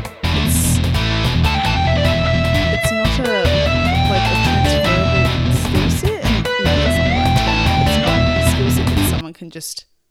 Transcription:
0.05 cajon slap
0.24 picked electric bass E1, distorted electric guitar E2 B2, cajon bass
0.34 picked electric bass D2, distorted electric guitar D3 A3
0.44 picked electric bass E1, distorted electric guitar E2 B2
0.55 picked electric bass E1, distorted electric guitar E2 B2
0.64 picked electric bass E1, distorted electric guitar E2 B2
0.75 picked electric bass E1, distorted electric guitar E2 B2
0.84 picked electric bass E1, distorted electric guitar E2 B2, cajon slap
0.94 picked electric bass A1, distorted electric guitar A2 E3 A3, cajon bass
1.25 picked electric bass E1, distorted electric guitar E2 B2, cajon bass
1.34 picked electric bass E1, distorted electric guitar E2 B2
1.44 picked electric bass D2, distorted electric guitar D3 A3, lead electric guitar A5, cajon bass
1.53 lead electric guitar G5, muted distorted electric guitar stroke, muted overdriven electric guitar stroke, muted picked electric bass stroke
1.64 picked electric bass A1, distorted electric guitar A2 E3, lead electric guitar A5, cajon slap
1.74 picked electric bass E1, distorted electric guitar E2 B2, lead electric guitar G5
1.85 picked electric bass E1, distorted electric guitar E2 B2, lead electric guitar E5
1.94 picked electric bass E1, distorted electric guitar E2 B2, lead electric guitar D5
2.04 picked electric bass E1, distorted electric guitar E2 B2, lead electric guitar E5, cajon bass
2.14 picked electric bass E1, distorted electric guitar E2 B2
2.24 picked electric bass E1, distorted electric guitar E2 B2, lead electric guitar E5
2.34 picked electric bass E1, distorted electric guitar E2 B2
2.44 picked electric bass E1, distorted electric guitar E2 B2, cajon slap
2.55 picked electric bass G1, distorted electric guitar G2 D3, cajon bass
2.64 picked electric bass E1, distorted electric guitar E2 B2
2.74 muted distorted electric guitar stroke, muted overdriven electric guitar stroke, muted picked electric bass stroke
2.84 muted distorted electric guitar stroke, muted picked electric bass stroke, muted overdriven electric guitar stroke, cajon bass
3.05 picked electric bass A1, distorted electric guitar A2 E3, cajon bass
3.24 lead electric guitar B4, cajon slap
3.45 picked electric bass E1, distorted electric guitar E2 B2, lead electric guitar D5, cajon bass
3.55 picked electric bass D2, distorted electric guitar D3 A3
3.65 picked electric bass E1, distorted electric guitar E2 B2, lead electric guitar E5, cajon slap
3.75 picked electric bass E1, distorted electric guitar E2 B2
3.84 picked electric bass E1, distorted electric guitar E2 B2, lead electric guitar G5, cajon slap
3.95 picked electric bass E1, distorted electric guitar E2 B2, cajon slap
4.05 picked electric bass E1, distorted electric guitar E2 B2, cajon bass
4.14 picked electric bass A1, distorted electric guitar A2 E3 A3
4.25 lead electric guitar A5, cajon slap
4.35 cajon slap
4.44 picked electric bass E1, distorted electric guitar E2 B2, lead electric guitar G5, cajon bass
4.55 picked electric bass E1, distorted electric guitar E2 B2
4.64 picked electric bass D2, distorted electric guitar D3 A3, lead electric guitar D5, cajon bass
4.76 muted distorted electric guitar stroke, muted overdriven electric guitar stroke, muted picked electric bass stroke
4.84 picked electric bass A1, distorted electric guitar A2 E3, lead electric guitar E5, cajon slap
4.96 picked electric bass E1, distorted electric guitar E2 B2
5.05 picked electric bass E1, distorted electric guitar E2 B2
5.15 picked electric bass E1, distorted electric guitar E2 B2
5.25 picked electric bass E1, distorted electric guitar E2 B2, cajon bass
5.36 picked electric bass E1, distorted electric guitar E2 B2
5.45 picked electric bass E1, distorted electric guitar E2 B2
5.56 picked electric bass E1, distorted electric guitar E2 B2
5.65 picked electric bass E1, distorted electric guitar E2 B2, cajon slap
5.75 picked electric bass G1, distorted electric guitar G2 D3, cajon bass
5.86 picked electric bass E1, distorted electric guitar E2 B2
5.95 muted overdriven electric guitar stroke, muted distorted electric guitar stroke, muted picked electric bass stroke
6.05 muted overdriven electric guitar stroke, muted picked electric bass stroke, muted distorted electric guitar stroke, cajon bass
6.23 picked electric bass A1, overdriven electric guitar A2, cajon bass
6.27 distorted electric guitar A2 E3
6.45 lead electric guitar B4, cajon slap
6.65 picked electric bass E1, distorted electric guitar E2 B2, lead electric guitar D5, cajon bass
6.77 picked electric bass D2, distorted electric guitar D3 A3
6.86 picked electric bass E1, distorted electric guitar E2 B2, lead electric guitar E5
6.96 picked electric bass E1, distorted electric guitar E2 B2
7.06 picked electric bass E1, distorted electric guitar E2 B2, lead electric guitar G5
7.16 picked electric bass E1, distorted electric guitar E2 B2
7.26 picked electric bass E1, distorted electric guitar E2 B2, cajon slap
7.36 picked electric bass A1, distorted electric guitar A2 E3 A3, cajon bass
7.47 lead electric guitar A5
7.66 picked electric bass E1, distorted electric guitar E2 B2, lead electric guitar G5, cajon bass
7.76 picked electric bass E1, distorted electric guitar E2 B2
7.86 picked electric bass D2, distorted electric guitar D3 A3, lead electric guitar D5, cajon bass
7.95 muted overdriven electric guitar stroke, muted distorted electric guitar stroke, muted picked electric bass stroke
8.06 picked electric bass A1, distorted electric guitar A2 E3, lead electric guitar E5, cajon slap
8.17 picked electric bass E1, distorted electric guitar E2 B2
8.26 picked electric bass E1, distorted electric guitar E2 B2
8.36 picked electric bass E1, distorted electric guitar E2 B2
8.47 picked electric bass E1, distorted electric guitar E2 B2, cajon bass
8.57 picked electric bass E1, distorted electric guitar E2 B2
8.67 picked electric bass E1, distorted electric guitar E2 B2
8.77 picked electric bass E1, distorted electric guitar E2 B2
8.87 picked electric bass E1, distorted electric guitar E2 B2, cajon slap
8.97 picked electric bass G1, distorted electric guitar G2 D3, cajon bass
9.08 picked electric bass E1, distorted electric guitar E2 B2
9.16 muted overdriven electric guitar stroke, muted picked electric bass stroke

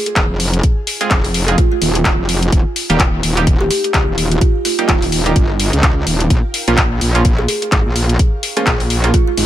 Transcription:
Already playing: ambient pad F4 G#5
0.06 kalimba G#4, closed hi-hat
0.16 wobble bass D#1, kick, clap, closed hi-hat
0.30 wobble bass F1
0.40 open hi-hat
0.53 closed hi-hat
0.63 kick, closed hi-hat
0.87 open hi-hat
1.01 synth stab G#3 C4 F4 G#4, kalimba G#4, closed hi-hat
1.11 wobble bass F1, kick, clap, closed hi-hat
1.24 open hi-hat
1.34 open hi-hat
1.48 synth stab G#3 C4 F4 G#4, closed hi-hat
1.58 kalimba F4, kick, closed hi-hat
1.72 kalimba F4
1.81 wobble bass D#1, open hi-hat
1.95 closed hi-hat
2.05 wobble bass D#1, kick, clap, closed hi-hat
2.19 wobble bass F1
2.29 open hi-hat
2.43 closed hi-hat
2.52 wobble bass D#1, ambient pad D#4, kick, closed hi-hat
2.68 ambient pad A#4
2.76 open hi-hat
2.90 wobble bass D#1, synth stab G3 A#3 D#4 G4, closed hi-hat
3.00 kick, clap, closed hi-hat
3.11 ambient pad F5
3.23 wobble bass D#1, open hi-hat
3.37 synth stab G3 A#3 D#4 G4, closed hi-hat
3.42 ambient pad G5
3.47 kick, closed hi-hat
3.61 kalimba G4
3.70 kalimba G4, open hi-hat
3.84 kalimba G4, closed hi-hat
3.94 wobble bass C#2, kick, clap, closed hi-hat
4.08 wobble bass D#1
4.18 open hi-hat
4.31 kalimba F4, closed hi-hat
4.41 kalimba F4, kick, closed hi-hat
4.65 kalimba F4, open hi-hat
4.79 synth stab G3 A#3 D#4 G4, kalimba F4, closed hi-hat
4.89 wobble bass D#1, kalimba F4, kick, clap, closed hi-hat
5.02 open hi-hat
5.12 open hi-hat
5.26 synth stab G3 A#3 D#4 G4, closed hi-hat
5.36 wobble bass G1, kick, closed hi-hat
5.60 open hi-hat
5.73 wobble bass C#2, closed hi-hat
5.83 kick, clap, closed hi-hat
6.07 wobble bass D#1, open hi-hat
6.20 closed hi-hat
6.30 wobble bass A#1, kick, closed hi-hat
6.54 open hi-hat
6.68 wobble bass A#1, synth stab F3 A#3 C#4 F4, closed hi-hat
6.78 kick, clap, closed hi-hat
7.01 wobble bass A#1, open hi-hat
7.15 synth stab F3 A#3 C#4 F4, closed hi-hat
7.25 kick, closed hi-hat
7.39 kalimba G#4
7.48 kalimba G#4, open hi-hat
7.62 kalimba G#4, closed hi-hat
7.72 wobble bass G#1, kick, clap, closed hi-hat
7.81 ambient pad C#6
7.86 wobble bass A#1
7.96 open hi-hat
8.09 closed hi-hat
8.19 kick, closed hi-hat
8.43 open hi-hat
8.57 synth stab F3 A#3 C#4 F4, kalimba G#4, closed hi-hat
8.67 wobble bass A#1, kick, clap, closed hi-hat
8.80 open hi-hat
8.90 open hi-hat
9.04 synth stab F3 A#3 C#4 F4, closed hi-hat
9.14 kalimba F4, kick, closed hi-hat
9.27 kalimba F4
9.37 wobble bass G#1, open hi-hat

